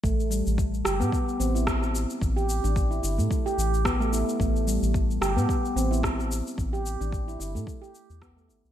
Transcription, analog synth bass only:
X:1
M:4/4
L:1/16
Q:"Swing 16ths" 1/4=110
K:Gmix
V:1 name="Analog synth bass" clef=bass
A,,,3 A,,,3 G,,, A,, z2 A,,,4- A,,, z | A,,,3 A,,,3 G,,, A,, z2 A,,,4- A,,, z | A,,,3 A,,,3 G,,, A,, z2 A,,,4- A,,, z | A,,,3 A,,,3 G,,, A,, z3 E,,3 G,,, C,, |]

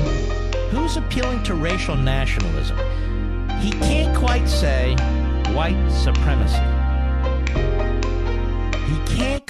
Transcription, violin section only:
X:1
M:4/4
L:1/16
Q:"Swing 16ths" 1/4=128
K:Fm
V:1 name="Violin section"
e z e z c z B2 z2 e2 z2 e z | z6 z c2 z4 g z2 | g z g z e z =d2 z2 g2 z2 g z | z6 z f2 z4 c z2 |
e z e z c z B2 z2 e2 z2 e z |]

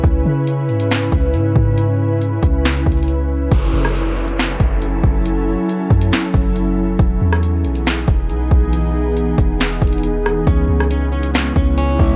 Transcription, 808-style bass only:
X:1
M:4/4
L:1/16
Q:1/4=138
K:F#dor
V:1 name="808-style bass" clef=bass
C,,2 C,4 G,,4 C,,2 G,,2 G,,2- | G,,6 C,,4 C,,6 | F,,,2 F,,,8 F,,,4 F,,,2- | F,,,3 z3 F,,2 z2 F,,,6 |
E,,,2 E,,4 B,,,4 E,,,2 B,,,2 B,,,2- | B,,,6 E,,,4 E,,,6 | C,,2 C,,8 C,,4 C,,2 |]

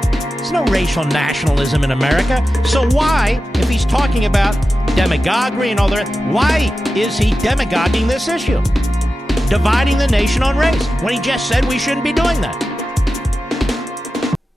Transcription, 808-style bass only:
X:1
M:4/4
L:1/16
Q:"Swing 16ths" 1/4=167
K:Bbdor
V:1 name="808-style bass" clef=bass
z6 z F,,,3 z6 | z6 z F,,,3 D,,6 | F,,,4- F,,, z2 C,,3 A,,,4 F,,,2- | F,,,6- F,,, C,,3 z6 |
z6 z C,,3 z6 | z6 z C,,3 z4 A,,,2 | B,,,4- B,,, z2 F,,,3 D,,4 B,,,2- | B,,,6- B,,, F,,,3 z6 |
z6 z F,,,3 z6 | z6 z F,,, z8 |]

